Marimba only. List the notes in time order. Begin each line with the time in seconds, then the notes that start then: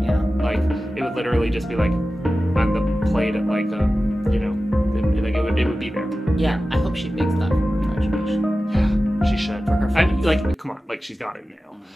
0.08 G3 C4 D#4 C5
0.55 G3 C4 D#4 C5
1.32 F3 A#3 D#4 A#4
1.78 F3 A#3 D#4 A#4
2.25 F3 A#3 D#4 A#4
2.56 G#3 C4 D#4 C5
3.02 G#3 C4 D#4 C5
3.33 G#3 C4 D#4 C5
3.79 G#3 C4 F4 C5
4.26 G#3 C4 F4 C5
4.72 G#3 C4 F4 C5
5.03 G3 C4 D#4 C5
5.49 G3 C4 D#4 C5
5.96 G3 C4 D#4 C5
6.27 F3 A#3 D#4 A#4
6.73 F3 A#3 D#4 A#4
7.20 F3 A#3 D#4 A#4
7.50 G#3 C4 D#4 C5
7.97 G#3 C4 D#4 C5
8.28 G#3 C4 D#4 C5
8.74 G#3 C4 F4 C5
9.21 G#3 C4 F4 C5
9.67 G#3 C4 F4 C5
9.98 G3 C4 D#4 C5
10.44 G3 C4 D#4 C5